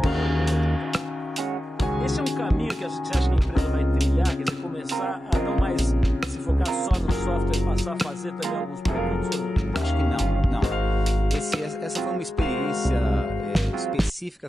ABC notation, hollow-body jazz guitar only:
X:1
M:4/4
L:1/16
Q:"Swing 16ths" 1/4=68
K:Ebdor
V:1 name="Hollow-body jazz guitar"
z6 [A,DG]2 [A,DG] z4 z [A,DG]2 | z6 [CFB]2 [CFB] z4 z [CFB]2 | z6 [A,B,F]2 [A,B,F] z4 z [=G,DF]2 | z6 [G,CF]2 [G,CF] z4 z [G,CF]2 |]